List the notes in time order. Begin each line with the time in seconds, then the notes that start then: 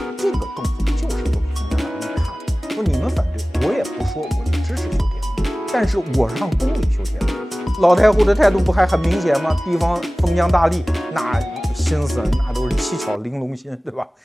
Already playing: B3 D#4 F#4 A#4
0.18 B3 F#4 G#4 B4, open hi-hat, maracas
0.34 B1 B5, kick, maracas
0.41 B5, closed hi-hat, maracas
0.57 C#6, closed hi-hat
0.65 kick, open hi-hat, maracas
0.80 G#1, closed hi-hat, maracas
0.87 snare, maracas
1.03 closed hi-hat
1.10 B3 F#4 G#4 A#4, open hi-hat, maracas
1.25 C#2, finger snap, maracas
1.33 E4 G#4, kick, closed hi-hat, maracas
1.56 C#6, open hi-hat, maracas
1.71 C#2 C#4 D#4 E4 B4, finger snap, closed hi-hat, maracas
1.79 C#4 D#4 E4 B4, snare, maracas
2.02 C#4 D#4 E4 B4, open hi-hat, maracas
2.17 E2 B5, kick, maracas
2.24 B5, closed hi-hat, maracas
2.40 closed hi-hat
2.48 kick, open hi-hat, maracas
2.63 C#4 D#4 E4 D#5, closed hi-hat, maracas
2.70 snare, maracas
2.86 D#2, kick, closed hi-hat
2.93 A#3 C#4 D#4 F4 F#4 C#5 D#5, open hi-hat, maracas
3.09 finger snap, maracas
3.17 kick, closed hi-hat, maracas
3.39 open hi-hat, maracas
3.55 D#2 D#4 F4 F#4 C#5, finger snap, closed hi-hat, maracas
3.62 D#4 F4 F#4 C#5, snare, maracas
3.85 D#4 F4 F#4 D#5, open hi-hat, maracas
4.00 F#2 F#5, kick, maracas
4.08 F#5, closed hi-hat, maracas
4.23 G#5, closed hi-hat
4.31 kick, open hi-hat, maracas
4.46 D#2, closed hi-hat, maracas
4.54 snare, maracas
4.69 closed hi-hat
4.77 D#4 F4 F#4 C#5, open hi-hat, maracas
4.92 F#1, finger snap, maracas
5.00 A3 C#4 E4 G#4 B5, kick, closed hi-hat, maracas
5.23 B5, open hi-hat, maracas
5.38 F#1 E4 F#4 G#4 A4, finger snap, closed hi-hat, maracas
5.45 E4 F#4 G#4 A4, snare, maracas
5.68 E4 F#4 G#4 A4, open hi-hat, maracas
5.83 A1, kick, maracas
5.91 closed hi-hat, maracas
6.06 closed hi-hat
6.14 kick, open hi-hat, maracas
6.29 E4 F#4 G#4 A4, closed hi-hat, maracas
6.37 snare, maracas
6.52 F#1, kick, closed hi-hat
6.60 E4 F#4 G#4 A4, open hi-hat, maracas
6.75 finger snap, maracas
6.83 G#1 B3 D#4 F#4 A#4, kick, closed hi-hat, maracas
7.05 open hi-hat, maracas
7.21 G#1 B3 F#4 G#4 A#4, finger snap, closed hi-hat, maracas
7.28 B3 F#4 G#4 A#4, snare, maracas
7.51 B3 F#4 G#4 B4, open hi-hat, maracas
7.67 B1 B5, kick, maracas
7.74 B5, closed hi-hat, maracas
7.90 C#6, closed hi-hat
7.97 kick, open hi-hat, maracas
8.13 G#1, closed hi-hat, maracas
8.20 snare, maracas
8.35 closed hi-hat
8.43 B3 F#4 G#4 A#4, open hi-hat, maracas
8.58 C#2, finger snap, maracas
8.66 E4 G#4, kick, closed hi-hat, maracas
8.89 C#6, open hi-hat, maracas
9.04 C#2 C#4 D#4 E4 B4, finger snap, closed hi-hat, maracas
9.12 C#4 D#4 E4 B4, snare, maracas
9.35 C#4 D#4 E4 B4, open hi-hat, maracas
9.50 E2 B5, kick, maracas
9.58 B5, closed hi-hat, maracas
9.73 closed hi-hat
9.81 kick, open hi-hat, maracas
9.95 C#4 D#4 E4 D#5, closed hi-hat, maracas
10.04 snare, maracas
10.19 D#2, kick, closed hi-hat
10.26 A#3 C#4 D#4 F4 F#4 C#5 D#5, open hi-hat, maracas
10.42 finger snap, maracas
10.49 kick, closed hi-hat, maracas
10.72 open hi-hat, maracas
10.87 D#2 D#4 F4 F#4 C#5, finger snap, closed hi-hat, maracas
10.95 D#4 F4 F#4 C#5, snare, maracas
11.18 D#4 F4 F#4 D#5, open hi-hat, maracas
11.33 F#2 F#5, kick, maracas
11.40 F#5, closed hi-hat, maracas
11.56 G#5, closed hi-hat
11.64 kick, open hi-hat, maracas
11.79 D#2, closed hi-hat, maracas
11.87 snare, maracas
12.02 closed hi-hat
12.09 D#4 F4 F#4 C#5, open hi-hat, maracas
12.25 F#1, finger snap, maracas
12.32 A3 E4 G#4 B5, kick, closed hi-hat, maracas
12.55 B5, open hi-hat, maracas
12.71 F#1 E4 F#4 G#4 A4, finger snap, closed hi-hat, maracas
12.78 E4 F#4 G#4 A4, snare, maracas
13.01 E4 F#4 G#4 A4, open hi-hat, maracas